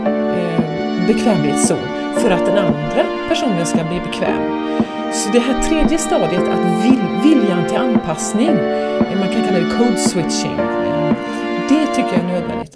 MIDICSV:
0, 0, Header, 1, 4, 480
1, 0, Start_track
1, 0, Tempo, 526316
1, 52, Time_signature, 4, 2, 24, 8
1, 11515, End_track
2, 0, Start_track
2, 0, Title_t, "String section"
2, 0, Program_c, 0, 48
2, 0, Note_on_c, 0, 57, 78
2, 54, Note_on_c, 0, 78, 87
2, 55, Note_on_c, 0, 62, 74
2, 55, Note_on_c, 0, 66, 72
2, 55, Note_on_c, 0, 74, 69
2, 1937, Note_off_c, 0, 57, 0
2, 1954, Note_off_c, 0, 66, 0
2, 1954, Note_off_c, 0, 78, 0
2, 1972, Note_on_c, 0, 58, 77
2, 1972, Note_on_c, 0, 65, 71
2, 1972, Note_on_c, 0, 77, 86
2, 3857, Note_off_c, 0, 62, 0
2, 3857, Note_off_c, 0, 74, 0
2, 3873, Note_off_c, 0, 65, 0
2, 3873, Note_off_c, 0, 77, 0
2, 3893, Note_on_c, 0, 67, 72
2, 3894, Note_on_c, 0, 63, 68
2, 3894, Note_on_c, 0, 75, 72
2, 3894, Note_on_c, 0, 79, 84
2, 5776, Note_off_c, 0, 58, 0
2, 5794, Note_off_c, 0, 63, 0
2, 5794, Note_off_c, 0, 75, 0
2, 5811, Note_on_c, 0, 57, 77
2, 5812, Note_on_c, 0, 65, 70
2, 5813, Note_on_c, 0, 72, 72
2, 7696, Note_off_c, 0, 67, 0
2, 7696, Note_off_c, 0, 79, 0
2, 7713, Note_off_c, 0, 65, 0
2, 7713, Note_off_c, 0, 72, 0
2, 7735, Note_on_c, 0, 62, 71
2, 7735, Note_on_c, 0, 74, 71
2, 7736, Note_on_c, 0, 66, 73
2, 7736, Note_on_c, 0, 78, 86
2, 9615, Note_off_c, 0, 57, 0
2, 9634, Note_off_c, 0, 74, 0
2, 9635, Note_off_c, 0, 66, 0
2, 9635, Note_off_c, 0, 78, 0
2, 9651, Note_on_c, 0, 58, 83
2, 9651, Note_on_c, 0, 65, 73
2, 9651, Note_on_c, 0, 77, 90
2, 9652, Note_on_c, 0, 74, 73
2, 11515, Note_off_c, 0, 58, 0
2, 11515, Note_off_c, 0, 62, 0
2, 11515, Note_off_c, 0, 65, 0
2, 11515, Note_off_c, 0, 74, 0
2, 11515, Note_off_c, 0, 77, 0
2, 11515, End_track
3, 0, Start_track
3, 0, Title_t, "Grand piano"
3, 0, Program_c, 1, 0
3, 52, Note_on_c, 1, 57, 76
3, 52, Note_on_c, 1, 62, 70
3, 52, Note_on_c, 1, 66, 69
3, 52, Note_on_c, 1, 74, 83
3, 1943, Note_off_c, 1, 57, 0
3, 1943, Note_off_c, 1, 62, 0
3, 1943, Note_off_c, 1, 66, 0
3, 1943, Note_off_c, 1, 74, 0
3, 1972, Note_on_c, 1, 62, 67
3, 1972, Note_on_c, 1, 65, 70
3, 1972, Note_on_c, 1, 74, 86
3, 1973, Note_on_c, 1, 58, 75
3, 3863, Note_off_c, 1, 62, 0
3, 3863, Note_off_c, 1, 65, 0
3, 3863, Note_off_c, 1, 74, 0
3, 3864, Note_off_c, 1, 58, 0
3, 3892, Note_on_c, 1, 58, 75
3, 3892, Note_on_c, 1, 63, 69
3, 3892, Note_on_c, 1, 67, 70
3, 3892, Note_on_c, 1, 75, 83
3, 5783, Note_off_c, 1, 58, 0
3, 5783, Note_off_c, 1, 63, 0
3, 5783, Note_off_c, 1, 67, 0
3, 5783, Note_off_c, 1, 75, 0
3, 5812, Note_on_c, 1, 57, 76
3, 5812, Note_on_c, 1, 65, 69
3, 5812, Note_on_c, 1, 67, 70
3, 5812, Note_on_c, 1, 72, 84
3, 7703, Note_off_c, 1, 57, 0
3, 7703, Note_off_c, 1, 65, 0
3, 7703, Note_off_c, 1, 67, 0
3, 7703, Note_off_c, 1, 72, 0
3, 7732, Note_on_c, 1, 74, 82
3, 7733, Note_on_c, 1, 57, 79
3, 7733, Note_on_c, 1, 62, 69
3, 7733, Note_on_c, 1, 66, 71
3, 9623, Note_off_c, 1, 74, 0
3, 9624, Note_off_c, 1, 57, 0
3, 9624, Note_off_c, 1, 62, 0
3, 9624, Note_off_c, 1, 66, 0
3, 9651, Note_on_c, 1, 58, 79
3, 9651, Note_on_c, 1, 62, 72
3, 9651, Note_on_c, 1, 65, 71
3, 9651, Note_on_c, 1, 74, 86
3, 11515, Note_off_c, 1, 58, 0
3, 11515, Note_off_c, 1, 62, 0
3, 11515, Note_off_c, 1, 65, 0
3, 11515, Note_off_c, 1, 74, 0
3, 11515, End_track
4, 0, Start_track
4, 0, Title_t, "Drums"
4, 533, Note_on_c, 9, 38, 119
4, 624, Note_off_c, 9, 38, 0
4, 1493, Note_on_c, 9, 38, 119
4, 1585, Note_off_c, 9, 38, 0
4, 2453, Note_on_c, 9, 38, 118
4, 2544, Note_off_c, 9, 38, 0
4, 3413, Note_on_c, 9, 38, 116
4, 3505, Note_off_c, 9, 38, 0
4, 4373, Note_on_c, 9, 38, 119
4, 4464, Note_off_c, 9, 38, 0
4, 5332, Note_on_c, 9, 38, 118
4, 5424, Note_off_c, 9, 38, 0
4, 6293, Note_on_c, 9, 38, 118
4, 6384, Note_off_c, 9, 38, 0
4, 7252, Note_on_c, 9, 38, 117
4, 7344, Note_off_c, 9, 38, 0
4, 8212, Note_on_c, 9, 38, 108
4, 8304, Note_off_c, 9, 38, 0
4, 9172, Note_on_c, 9, 38, 116
4, 9264, Note_off_c, 9, 38, 0
4, 10132, Note_on_c, 9, 38, 110
4, 10224, Note_off_c, 9, 38, 0
4, 11092, Note_on_c, 9, 38, 114
4, 11183, Note_off_c, 9, 38, 0
4, 11515, End_track
0, 0, End_of_file